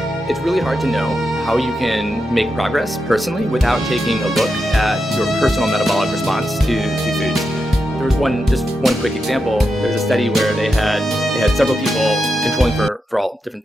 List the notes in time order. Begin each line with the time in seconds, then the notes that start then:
Already playing: C#2 G#2 C#3 E3 E4 G#4 A#4
0.25 A#4
0.61 D#2 D#3 C#4 G4
0.98 A#2
1.36 D#3
2.11 A#2
2.48 D#3
2.87 G3
3.60 C#2 C#3 G#3 C#4 E4 G#4 C#5, kick, crash
3.79 E3
3.98 G#3, closed hi-hat
4.17 E3
4.36 G#2 D#5, snare, closed hi-hat
4.54 E3
4.73 C#3 C#4 E4 G#4 E5, kick, closed hi-hat
4.92 E3
5.10 G#2 G#3 C#4 E4 G#4, closed hi-hat
5.29 E3
5.47 G#3, kick, closed hi-hat
5.67 E3, closed hi-hat
5.85 G#2 G#3 C#4 E4 G#4, snare, closed hi-hat
6.04 E3
6.23 C#3, closed hi-hat
6.42 E3, closed hi-hat
6.60 D#2 D#3 A#3 D#4 G4 A#4 D#5, kick, closed hi-hat
6.79 G3
6.97 A#3, closed hi-hat
7.16 G3
7.35 A#2 A#4, snare, closed hi-hat
7.55 G3
7.73 D#3 D#4 G4 A#4, kick, closed hi-hat
7.93 G3
8.10 A#2 A#3 D#4 G4 A#4, kick, closed hi-hat
8.29 G3
8.47 A#3, kick, closed hi-hat
8.67 G3, closed hi-hat
8.85 A#2 A#3 D#4 G4 A#4, snare, closed hi-hat
9.04 G3
9.23 D#3, closed hi-hat
9.42 G3
9.60 G#2 D#3 G#3 B3 G#4 B4, kick, closed hi-hat
9.80 D#4
9.97 G#4, closed hi-hat
10.16 D#4
10.35 D#3 C#5, snare, closed hi-hat
10.55 D#4
10.72 G#3 B3 G#4 B4 D#5, kick, closed hi-hat
10.93 D#4
11.10 D#3 G#3 B3 G#4 B4, closed hi-hat
11.30 D#4
11.48 G#4, kick, closed hi-hat
11.67 D#4, closed hi-hat
11.85 D#3 G#3 B3 G#4 B4 G#5, snare, closed hi-hat
12.04 D#4
12.23 B3, closed hi-hat
12.42 D#4, closed hi-hat
12.60 D#2 D#3 A#3 D#4 G4 A#4 G5, kick, closed hi-hat
12.80 G3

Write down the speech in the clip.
It's really hard to know how you can make progress personally without taking a look at your personal metabolic response to, to foods. There was one just one quick example. There's a study where they had they had several people controlling for for all different